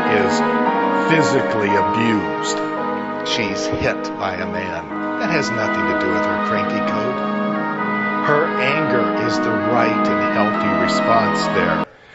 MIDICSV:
0, 0, Header, 1, 13, 480
1, 0, Start_track
1, 0, Key_signature, 5, "minor"
1, 0, Tempo, 943396
1, 339, Tempo, 1025641
1, 819, Time_signature, 3, 2, 24, 8
1, 819, Tempo, 1071429
1, 2259, Tempo, 986842
1, 2739, Tempo, 931677
1, 4659, Tempo, 904977
1, 5835, End_track
2, 0, Start_track
2, 0, Title_t, "Oboe"
2, 0, Program_c, 0, 68
2, 0, Note_on_c, 0, 75, 80
2, 334, Note_on_c, 0, 73, 73
2, 341, Note_off_c, 0, 75, 0
2, 809, Note_off_c, 0, 73, 0
2, 812, Note_on_c, 0, 75, 64
2, 2003, Note_off_c, 0, 75, 0
2, 2260, Note_on_c, 0, 71, 78
2, 2991, Note_on_c, 0, 75, 68
2, 2999, Note_off_c, 0, 71, 0
2, 3238, Note_on_c, 0, 73, 82
2, 3246, Note_off_c, 0, 75, 0
2, 3593, Note_on_c, 0, 70, 69
2, 3601, Note_off_c, 0, 73, 0
2, 3708, Note_off_c, 0, 70, 0
2, 3711, Note_on_c, 0, 71, 86
2, 4062, Note_on_c, 0, 68, 73
2, 4070, Note_off_c, 0, 71, 0
2, 4182, Note_on_c, 0, 70, 76
2, 4189, Note_off_c, 0, 68, 0
2, 4296, Note_on_c, 0, 68, 72
2, 4304, Note_off_c, 0, 70, 0
2, 4408, Note_off_c, 0, 68, 0
2, 4411, Note_on_c, 0, 66, 67
2, 4648, Note_on_c, 0, 68, 78
2, 4655, Note_off_c, 0, 66, 0
2, 4900, Note_on_c, 0, 71, 85
2, 4908, Note_off_c, 0, 68, 0
2, 5014, Note_off_c, 0, 71, 0
2, 5017, Note_on_c, 0, 75, 96
2, 5148, Note_on_c, 0, 76, 99
2, 5156, Note_off_c, 0, 75, 0
2, 5382, Note_on_c, 0, 75, 97
2, 5390, Note_off_c, 0, 76, 0
2, 5619, Note_on_c, 0, 73, 96
2, 5627, Note_off_c, 0, 75, 0
2, 5835, Note_off_c, 0, 73, 0
2, 5835, End_track
3, 0, Start_track
3, 0, Title_t, "Flute"
3, 0, Program_c, 1, 73
3, 0, Note_on_c, 1, 68, 105
3, 207, Note_off_c, 1, 68, 0
3, 210, Note_on_c, 1, 71, 78
3, 337, Note_on_c, 1, 70, 79
3, 344, Note_off_c, 1, 71, 0
3, 814, Note_off_c, 1, 70, 0
3, 817, Note_on_c, 1, 70, 71
3, 1302, Note_on_c, 1, 71, 54
3, 1308, Note_off_c, 1, 70, 0
3, 2024, Note_off_c, 1, 71, 0
3, 2262, Note_on_c, 1, 87, 58
3, 3688, Note_off_c, 1, 87, 0
3, 3710, Note_on_c, 1, 87, 66
3, 4642, Note_off_c, 1, 87, 0
3, 4662, Note_on_c, 1, 87, 62
3, 5138, Note_off_c, 1, 87, 0
3, 5150, Note_on_c, 1, 87, 70
3, 5835, Note_off_c, 1, 87, 0
3, 5835, End_track
4, 0, Start_track
4, 0, Title_t, "Violin section"
4, 0, Program_c, 2, 48
4, 0, Note_on_c, 2, 68, 98
4, 215, Note_off_c, 2, 68, 0
4, 217, Note_on_c, 2, 71, 80
4, 339, Note_off_c, 2, 71, 0
4, 340, Note_on_c, 2, 70, 84
4, 813, Note_off_c, 2, 70, 0
4, 818, Note_on_c, 2, 70, 82
4, 1291, Note_off_c, 2, 70, 0
4, 1299, Note_on_c, 2, 71, 54
4, 2023, Note_off_c, 2, 71, 0
4, 2264, Note_on_c, 2, 71, 75
4, 2968, Note_off_c, 2, 71, 0
4, 2988, Note_on_c, 2, 75, 60
4, 3229, Note_off_c, 2, 75, 0
4, 3232, Note_on_c, 2, 73, 70
4, 3590, Note_off_c, 2, 73, 0
4, 3592, Note_on_c, 2, 70, 64
4, 3707, Note_on_c, 2, 71, 68
4, 3709, Note_off_c, 2, 70, 0
4, 4055, Note_off_c, 2, 71, 0
4, 4061, Note_on_c, 2, 68, 60
4, 4179, Note_on_c, 2, 70, 66
4, 4180, Note_off_c, 2, 68, 0
4, 4299, Note_off_c, 2, 70, 0
4, 4301, Note_on_c, 2, 68, 59
4, 4418, Note_on_c, 2, 66, 64
4, 4420, Note_off_c, 2, 68, 0
4, 4655, Note_off_c, 2, 66, 0
4, 4663, Note_on_c, 2, 68, 63
4, 4908, Note_off_c, 2, 68, 0
4, 4908, Note_on_c, 2, 71, 72
4, 5029, Note_off_c, 2, 71, 0
4, 5031, Note_on_c, 2, 75, 77
4, 5149, Note_off_c, 2, 75, 0
4, 5149, Note_on_c, 2, 76, 83
4, 5379, Note_off_c, 2, 76, 0
4, 5387, Note_on_c, 2, 75, 80
4, 5623, Note_off_c, 2, 75, 0
4, 5623, Note_on_c, 2, 73, 89
4, 5835, Note_off_c, 2, 73, 0
4, 5835, End_track
5, 0, Start_track
5, 0, Title_t, "Trumpet"
5, 0, Program_c, 3, 56
5, 0, Note_on_c, 3, 71, 72
5, 335, Note_on_c, 3, 70, 72
5, 342, Note_off_c, 3, 71, 0
5, 739, Note_off_c, 3, 70, 0
5, 818, Note_on_c, 3, 68, 60
5, 1291, Note_off_c, 3, 68, 0
5, 1303, Note_on_c, 3, 68, 51
5, 2091, Note_off_c, 3, 68, 0
5, 5835, End_track
6, 0, Start_track
6, 0, Title_t, "Grand piano"
6, 0, Program_c, 4, 0
6, 0, Control_c, 4, 64, 127
6, 0, Note_on_c, 4, 39, 83
6, 0, Note_on_c, 4, 68, 67
6, 0, Note_on_c, 4, 75, 74
6, 0, Note_on_c, 4, 80, 94
6, 93, Note_off_c, 4, 68, 0
6, 99, Note_on_c, 4, 63, 66
6, 101, Note_on_c, 4, 68, 71
6, 194, Note_off_c, 4, 80, 0
6, 196, Note_off_c, 4, 75, 0
6, 210, Note_on_c, 4, 83, 88
6, 219, Note_on_c, 4, 71, 69
6, 319, Note_off_c, 4, 63, 0
6, 320, Note_off_c, 4, 68, 0
6, 321, Note_off_c, 4, 39, 0
6, 327, Note_off_c, 4, 83, 0
6, 332, Note_off_c, 4, 71, 0
6, 333, Note_on_c, 4, 82, 86
6, 338, Note_on_c, 4, 43, 81
6, 340, Note_on_c, 4, 70, 68
6, 340, Note_on_c, 4, 79, 67
6, 347, Control_c, 4, 64, 0
6, 422, Control_c, 4, 64, 127
6, 573, Note_on_c, 4, 73, 56
6, 574, Note_on_c, 4, 63, 50
6, 798, Note_off_c, 4, 82, 0
6, 801, Note_off_c, 4, 63, 0
6, 801, Note_off_c, 4, 70, 0
6, 801, Note_off_c, 4, 73, 0
6, 801, Note_off_c, 4, 79, 0
6, 804, Note_off_c, 4, 43, 0
6, 816, Note_on_c, 4, 82, 73
6, 818, Note_on_c, 4, 44, 59
6, 823, Note_on_c, 4, 70, 54
6, 825, Note_on_c, 4, 75, 61
6, 828, Control_c, 4, 64, 0
6, 907, Control_c, 4, 64, 127
6, 1060, Note_on_c, 4, 51, 49
6, 1282, Note_off_c, 4, 82, 0
6, 1285, Note_off_c, 4, 70, 0
6, 1286, Note_off_c, 4, 75, 0
6, 1298, Note_on_c, 4, 83, 50
6, 1302, Note_on_c, 4, 56, 48
6, 1302, Note_on_c, 4, 71, 42
6, 1305, Note_on_c, 4, 80, 41
6, 1445, Note_off_c, 4, 51, 0
6, 1545, Note_on_c, 4, 63, 52
6, 1685, Note_off_c, 4, 56, 0
6, 1780, Note_on_c, 4, 75, 48
6, 1928, Note_off_c, 4, 63, 0
6, 2005, Note_off_c, 4, 83, 0
6, 2007, Note_off_c, 4, 71, 0
6, 2008, Note_off_c, 4, 80, 0
6, 2020, Note_on_c, 4, 56, 43
6, 2168, Note_off_c, 4, 75, 0
6, 2241, Note_off_c, 4, 44, 0
6, 2257, Note_off_c, 4, 56, 0
6, 2257, Note_on_c, 4, 44, 59
6, 2268, Control_c, 4, 64, 0
6, 2358, Control_c, 4, 64, 127
6, 2422, Note_on_c, 4, 63, 52
6, 2587, Note_on_c, 4, 56, 49
6, 2677, Note_off_c, 4, 63, 0
6, 2747, Note_on_c, 4, 63, 47
6, 2842, Note_off_c, 4, 56, 0
6, 2913, Note_on_c, 4, 56, 47
6, 3005, Note_off_c, 4, 63, 0
6, 3078, Note_on_c, 4, 51, 55
6, 3168, Note_off_c, 4, 56, 0
6, 3206, Note_off_c, 4, 44, 0
6, 3233, Note_off_c, 4, 51, 0
6, 3239, Note_on_c, 4, 49, 39
6, 3394, Note_off_c, 4, 49, 0
6, 3394, Note_on_c, 4, 56, 50
6, 3554, Note_on_c, 4, 51, 45
6, 3647, Note_off_c, 4, 56, 0
6, 3710, Note_off_c, 4, 51, 0
6, 3712, Note_on_c, 4, 35, 60
6, 3716, Control_c, 4, 64, 0
6, 3783, Control_c, 4, 64, 127
6, 3875, Note_on_c, 4, 63, 50
6, 4027, Note_on_c, 4, 56, 51
6, 4122, Note_off_c, 4, 63, 0
6, 4190, Note_on_c, 4, 63, 53
6, 4278, Note_off_c, 4, 56, 0
6, 4351, Note_on_c, 4, 56, 54
6, 4440, Note_off_c, 4, 63, 0
6, 4507, Note_on_c, 4, 47, 61
6, 4602, Note_off_c, 4, 56, 0
6, 4667, Note_on_c, 4, 46, 52
6, 4763, Note_off_c, 4, 47, 0
6, 4827, Note_on_c, 4, 56, 57
6, 4828, Note_off_c, 4, 46, 0
6, 4988, Note_on_c, 4, 47, 58
6, 5085, Note_off_c, 4, 56, 0
6, 5128, Note_off_c, 4, 35, 0
6, 5145, Note_on_c, 4, 40, 74
6, 5147, Note_off_c, 4, 47, 0
6, 5156, Control_c, 4, 64, 0
6, 5228, Control_c, 4, 64, 127
6, 5309, Note_on_c, 4, 63, 56
6, 5465, Note_on_c, 4, 56, 65
6, 5560, Note_off_c, 4, 63, 0
6, 5624, Note_on_c, 4, 63, 57
6, 5719, Note_off_c, 4, 56, 0
6, 5781, Note_on_c, 4, 56, 55
6, 5835, Note_off_c, 4, 40, 0
6, 5835, Note_off_c, 4, 56, 0
6, 5835, Note_off_c, 4, 63, 0
6, 5835, End_track
7, 0, Start_track
7, 0, Title_t, "Violin section"
7, 0, Program_c, 5, 48
7, 0, Note_on_c, 5, 59, 76
7, 0, Note_on_c, 5, 63, 72
7, 92, Note_off_c, 5, 59, 0
7, 92, Note_off_c, 5, 63, 0
7, 98, Note_on_c, 5, 63, 62
7, 100, Note_on_c, 5, 59, 70
7, 334, Note_off_c, 5, 63, 0
7, 336, Note_off_c, 5, 59, 0
7, 341, Note_on_c, 5, 61, 60
7, 341, Note_on_c, 5, 63, 56
7, 569, Note_off_c, 5, 61, 0
7, 569, Note_off_c, 5, 63, 0
7, 578, Note_on_c, 5, 61, 56
7, 578, Note_on_c, 5, 63, 52
7, 817, Note_off_c, 5, 61, 0
7, 817, Note_off_c, 5, 63, 0
7, 822, Note_on_c, 5, 63, 52
7, 826, Note_off_c, 5, 63, 0
7, 826, Note_on_c, 5, 63, 52
7, 1059, Note_off_c, 5, 63, 0
7, 1064, Note_on_c, 5, 63, 52
7, 1533, Note_off_c, 5, 63, 0
7, 1542, Note_on_c, 5, 63, 41
7, 1543, Note_off_c, 5, 63, 0
7, 1543, Note_on_c, 5, 63, 45
7, 2016, Note_off_c, 5, 63, 0
7, 2030, Note_on_c, 5, 63, 43
7, 2031, Note_off_c, 5, 63, 0
7, 2031, Note_on_c, 5, 63, 42
7, 2258, Note_off_c, 5, 63, 0
7, 2264, Note_on_c, 5, 63, 60
7, 2265, Note_on_c, 5, 59, 65
7, 3689, Note_off_c, 5, 59, 0
7, 3689, Note_off_c, 5, 63, 0
7, 3713, Note_on_c, 5, 63, 58
7, 3714, Note_on_c, 5, 59, 65
7, 4644, Note_off_c, 5, 59, 0
7, 4644, Note_off_c, 5, 63, 0
7, 4664, Note_on_c, 5, 59, 54
7, 4666, Note_on_c, 5, 63, 59
7, 5139, Note_off_c, 5, 59, 0
7, 5140, Note_off_c, 5, 63, 0
7, 5154, Note_on_c, 5, 63, 79
7, 5155, Note_on_c, 5, 59, 78
7, 5835, Note_off_c, 5, 59, 0
7, 5835, Note_off_c, 5, 63, 0
7, 5835, End_track
8, 0, Start_track
8, 0, Title_t, "French horn section"
8, 0, Program_c, 6, 60
8, 0, Note_on_c, 6, 56, 84
8, 207, Note_off_c, 6, 56, 0
8, 213, Note_on_c, 6, 59, 80
8, 337, Note_off_c, 6, 59, 0
8, 339, Note_on_c, 6, 58, 81
8, 811, Note_off_c, 6, 58, 0
8, 817, Note_on_c, 6, 58, 66
8, 1290, Note_off_c, 6, 58, 0
8, 1302, Note_on_c, 6, 59, 47
8, 2024, Note_off_c, 6, 59, 0
8, 2259, Note_on_c, 6, 63, 62
8, 2485, Note_off_c, 6, 63, 0
8, 2504, Note_on_c, 6, 64, 61
8, 2736, Note_off_c, 6, 64, 0
8, 2738, Note_on_c, 6, 63, 57
8, 2985, Note_off_c, 6, 63, 0
8, 2989, Note_on_c, 6, 59, 50
8, 3229, Note_off_c, 6, 59, 0
8, 3229, Note_on_c, 6, 56, 62
8, 4181, Note_off_c, 6, 56, 0
8, 4189, Note_on_c, 6, 63, 72
8, 5131, Note_off_c, 6, 63, 0
8, 5155, Note_on_c, 6, 61, 69
8, 5622, Note_on_c, 6, 59, 66
8, 5625, Note_off_c, 6, 61, 0
8, 5835, Note_off_c, 6, 59, 0
8, 5835, End_track
9, 0, Start_track
9, 0, Title_t, "Clarinet"
9, 0, Program_c, 7, 71
9, 2255, Note_on_c, 7, 56, 56
9, 3684, Note_off_c, 7, 56, 0
9, 3711, Note_on_c, 7, 56, 62
9, 4643, Note_off_c, 7, 56, 0
9, 4661, Note_on_c, 7, 56, 67
9, 5138, Note_off_c, 7, 56, 0
9, 5149, Note_on_c, 7, 56, 77
9, 5835, Note_off_c, 7, 56, 0
9, 5835, End_track
10, 0, Start_track
10, 0, Title_t, "Trombone section"
10, 0, Program_c, 8, 61
10, 0, Note_on_c, 8, 51, 91
10, 0, Note_on_c, 8, 59, 80
10, 259, Note_off_c, 8, 51, 0
10, 259, Note_off_c, 8, 59, 0
10, 345, Note_on_c, 8, 51, 74
10, 346, Note_on_c, 8, 61, 80
10, 813, Note_off_c, 8, 51, 0
10, 813, Note_off_c, 8, 61, 0
10, 817, Note_on_c, 8, 63, 61
10, 820, Note_on_c, 8, 51, 55
10, 1292, Note_off_c, 8, 51, 0
10, 1298, Note_off_c, 8, 63, 0
10, 1303, Note_on_c, 8, 63, 57
10, 1304, Note_on_c, 8, 51, 61
10, 2091, Note_off_c, 8, 63, 0
10, 2092, Note_off_c, 8, 51, 0
10, 5835, End_track
11, 0, Start_track
11, 0, Title_t, "Viola section"
11, 0, Program_c, 10, 48
11, 0, Note_on_c, 10, 51, 72
11, 0, Note_on_c, 10, 59, 70
11, 79, Note_off_c, 10, 51, 0
11, 80, Note_off_c, 10, 59, 0
11, 85, Note_on_c, 10, 51, 67
11, 86, Note_on_c, 10, 59, 70
11, 325, Note_off_c, 10, 51, 0
11, 328, Note_off_c, 10, 59, 0
11, 329, Note_on_c, 10, 58, 67
11, 331, Note_on_c, 10, 51, 63
11, 555, Note_off_c, 10, 51, 0
11, 555, Note_off_c, 10, 58, 0
11, 560, Note_on_c, 10, 51, 49
11, 561, Note_on_c, 10, 58, 56
11, 808, Note_off_c, 10, 51, 0
11, 808, Note_off_c, 10, 58, 0
11, 814, Note_on_c, 10, 51, 51
11, 814, Note_on_c, 10, 56, 46
11, 1048, Note_off_c, 10, 56, 0
11, 1049, Note_off_c, 10, 51, 0
11, 1053, Note_on_c, 10, 56, 48
11, 1054, Note_on_c, 10, 51, 54
11, 1527, Note_off_c, 10, 51, 0
11, 1528, Note_off_c, 10, 56, 0
11, 1532, Note_on_c, 10, 51, 46
11, 1533, Note_on_c, 10, 56, 53
11, 2010, Note_off_c, 10, 51, 0
11, 2010, Note_off_c, 10, 56, 0
11, 2021, Note_on_c, 10, 51, 45
11, 2021, Note_on_c, 10, 56, 42
11, 2250, Note_off_c, 10, 51, 0
11, 2250, Note_off_c, 10, 56, 0
11, 2255, Note_on_c, 10, 56, 54
11, 2256, Note_on_c, 10, 51, 56
11, 3684, Note_off_c, 10, 51, 0
11, 3684, Note_off_c, 10, 56, 0
11, 3701, Note_on_c, 10, 51, 62
11, 3702, Note_on_c, 10, 56, 60
11, 4638, Note_off_c, 10, 51, 0
11, 4638, Note_off_c, 10, 56, 0
11, 4657, Note_on_c, 10, 51, 65
11, 4657, Note_on_c, 10, 56, 73
11, 5136, Note_off_c, 10, 51, 0
11, 5136, Note_off_c, 10, 56, 0
11, 5146, Note_on_c, 10, 52, 64
11, 5147, Note_on_c, 10, 56, 66
11, 5835, Note_off_c, 10, 52, 0
11, 5835, Note_off_c, 10, 56, 0
11, 5835, End_track
12, 0, Start_track
12, 0, Title_t, "Cello section"
12, 0, Program_c, 11, 48
12, 0, Note_on_c, 11, 39, 84
12, 278, Note_off_c, 11, 39, 0
12, 335, Note_on_c, 11, 43, 79
12, 758, Note_off_c, 11, 43, 0
12, 813, Note_on_c, 11, 44, 62
12, 1241, Note_off_c, 11, 44, 0
12, 1299, Note_on_c, 11, 44, 60
12, 1723, Note_off_c, 11, 44, 0
12, 1780, Note_on_c, 11, 44, 61
12, 2206, Note_off_c, 11, 44, 0
12, 2261, Note_on_c, 11, 44, 61
12, 3208, Note_off_c, 11, 44, 0
12, 3229, Note_on_c, 11, 46, 54
12, 3707, Note_on_c, 11, 47, 56
12, 3708, Note_off_c, 11, 46, 0
12, 5147, Note_off_c, 11, 47, 0
12, 5147, Note_on_c, 11, 40, 70
12, 5835, Note_off_c, 11, 40, 0
12, 5835, End_track
13, 0, Start_track
13, 0, Title_t, "Double bass section"
13, 0, Program_c, 12, 48
13, 0, Note_on_c, 12, 39, 88
13, 278, Note_off_c, 12, 39, 0
13, 337, Note_on_c, 12, 31, 75
13, 759, Note_off_c, 12, 31, 0
13, 816, Note_on_c, 12, 32, 62
13, 1243, Note_off_c, 12, 32, 0
13, 1298, Note_on_c, 12, 32, 61
13, 1722, Note_off_c, 12, 32, 0
13, 1781, Note_on_c, 12, 32, 55
13, 2206, Note_off_c, 12, 32, 0
13, 2261, Note_on_c, 12, 32, 62
13, 3208, Note_off_c, 12, 32, 0
13, 3231, Note_on_c, 12, 34, 52
13, 3709, Note_off_c, 12, 34, 0
13, 3710, Note_on_c, 12, 35, 61
13, 5146, Note_on_c, 12, 28, 74
13, 5148, Note_off_c, 12, 35, 0
13, 5835, Note_off_c, 12, 28, 0
13, 5835, End_track
0, 0, End_of_file